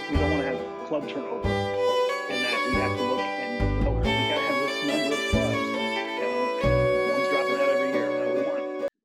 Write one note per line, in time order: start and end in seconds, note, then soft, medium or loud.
0.00 0.12 D3 medium
0.00 0.14 G3 medium
0.00 0.14 B3 medium
0.00 0.14 E4 medium
0.00 0.13 G4 medium
0.13 0.32 E2 medium
0.13 0.55 D3 medium
0.13 0.57 E3 medium
0.13 0.57 G3 medium
0.13 0.58 B3 medium
0.13 0.58 E4 medium
0.13 0.54 G4 medium
0.57 0.79 D3 medium
0.57 0.79 G3 medium
0.57 0.80 B3 medium
0.57 0.77 E4 medium
0.79 1.01 G3 soft
0.79 1.01 B3 soft
0.79 1.00 E4 medium
1.01 1.44 D3 medium
1.01 1.44 G3 medium
1.01 1.88 B3 medium
1.01 1.45 E4 medium
1.44 1.62 G2 medium
1.44 1.86 G3 medium
1.44 1.87 D4 medium
1.44 1.74 G4 medium
1.44 1.88 B4 medium
1.75 2.10 B4 loud
1.87 2.29 G3 medium
1.87 2.29 D4 medium
1.87 2.31 F#4 medium
1.87 2.31 B4 medium
2.09 2.30 C#5 medium
2.29 2.52 G3 medium
2.29 2.52 D4 medium
2.29 2.52 F#4 medium
2.29 2.51 B4 medium
2.29 2.54 D5 loud
2.52 2.73 D4 soft
2.52 2.74 F#4 soft
2.52 2.74 B4 soft
2.52 2.96 C#5 loud
2.73 2.91 G2 medium
2.73 3.16 G3 medium
2.73 3.17 D4 medium
2.73 3.18 F#4 medium
2.73 3.18 B4 medium
2.96 3.19 B4 medium
3.16 3.60 G3 medium
3.16 3.60 D4 medium
3.16 3.82 G4 medium
3.16 3.62 B4 medium
3.60 3.80 G1 medium
3.60 4.04 G3 medium
3.60 4.04 D4 medium
3.60 4.05 F#4 medium
3.60 4.05 B4 medium
3.81 4.01 A1 medium
4.03 4.21 A2 medium
4.03 4.47 A2 medium
4.03 4.45 A3 medium
4.03 4.47 C#4 medium
4.03 4.48 E4 medium
4.03 4.47 G4 medium
4.03 4.37 A4 loud
4.36 4.69 C#5 loud
4.46 4.89 A3 medium
4.46 4.91 C#4 medium
4.46 4.92 E4 medium
4.46 4.91 G4 medium
4.68 4.90 D5 medium
4.88 5.32 A3 medium
4.88 5.34 C#4 medium
4.88 5.33 G4 medium
4.88 5.10 E5 loud
4.93 5.34 E4 medium
5.11 5.55 D5 loud
5.33 5.51 A2 medium
5.33 5.77 A2 medium
5.33 5.74 A3 medium
5.33 5.76 C#4 medium
5.33 5.77 E4 medium
5.33 5.76 G4 medium
5.53 5.76 C#5 medium
5.74 6.17 A3 medium
5.74 6.19 C#4 medium
5.74 6.19 G4 medium
5.74 5.97 A4 loud
5.79 6.21 E4 medium
5.96 6.05 G4 medium
6.06 6.18 A4 medium
6.17 6.63 A3 medium
6.17 6.63 C#4 medium
6.17 6.64 G4 medium
6.17 6.62 B4 loud
6.22 6.64 E4 medium
6.60 6.82 B1 medium
6.60 7.06 B2 medium
6.60 7.92 F#3 medium
6.60 7.05 B3 medium
6.60 7.06 D4 medium
6.60 7.07 F#4 medium
6.60 8.78 C#5 loud
6.60 7.07 C#5 medium
7.05 7.48 B3 medium
7.05 7.50 D4 medium
7.05 7.51 F#4 medium
7.05 7.51 C#5 medium
7.49 7.93 B3 medium
7.49 7.93 D4 medium
7.49 7.94 F#4 medium
7.49 7.93 C#5 medium
7.92 8.36 B2 medium
7.92 8.36 F#3 medium
7.92 8.34 B3 medium
7.92 8.35 D4 medium
7.92 8.36 F#4 medium
7.92 8.37 C#5 medium
8.35 8.78 B3 medium
8.35 8.79 D4 medium
8.35 8.80 F#4 medium
8.35 8.81 C#5 medium
8.79 8.88 B3 medium
8.79 8.88 D4 medium
8.79 8.88 F#4 medium
8.79 8.88 C#5 medium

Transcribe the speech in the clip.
we don't want to have club turnover, in that we have to look and well, we got to have this number of clubs, and one's dropping out every year. No, we want